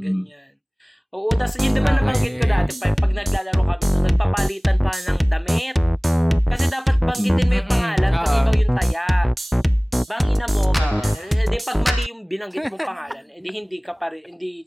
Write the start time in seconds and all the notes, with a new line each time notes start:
1.31 G#1, kick
1.59 G#1, open hi-hat
1.87 kick
2.02 G#2
2.15 G#1, open hi-hat
2.42 G#1, kick
2.57 G#1
2.70 open hi-hat
2.85 G#1
2.98 kick
3.26 F#1, open hi-hat
3.53 F#1, kick
3.82 F#1, open hi-hat
4.09 kick
4.25 F#2
4.37 F#1, open hi-hat
4.65 kick
4.80 F#1
4.93 open hi-hat
5.08 F#1
5.20 kick
5.48 E2, open hi-hat
5.76 E2, kick
6.04 E2, open hi-hat
6.31 kick
6.47 E1
6.59 E2, open hi-hat
6.87 E2, kick
7.02 E2
7.15 open hi-hat
7.29 E2
7.42 kick
7.70 B1, open hi-hat
7.98 B1, kick
8.26 B1, open hi-hat
8.53 kick
8.69 B2
8.81 B1, open hi-hat
9.09 kick
9.24 B1
9.37 open hi-hat
9.52 B1
9.65 kick
9.92 B1, open hi-hat
10.20 G#1, kick, closed hi-hat
10.35 closed hi-hat
10.48 G#1, open hi-hat
10.63 closed hi-hat
10.76 kick, clap, closed hi-hat
10.91 G#2
11.04 G#1, open hi-hat
11.31 G#1, kick, closed hi-hat
11.46 G#1, closed hi-hat
11.59 open hi-hat
11.75 G#1
11.87 kick, clap, closed hi-hat
12.02 closed hi-hat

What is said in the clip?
ganyan. Oo, tas yun diba Okay. nabanggit ko dati, pa, pag naglalaro kami no, nagpapalitan pa ng damit. Kasi dapat banggitin mo yung Mm. pangalan pag Oo. ikaw yung taya. Bang ina mo, ganyan. Eh, di pag mali yung binanggit mong pangalan, eh di hindi ka pa rin, hindi,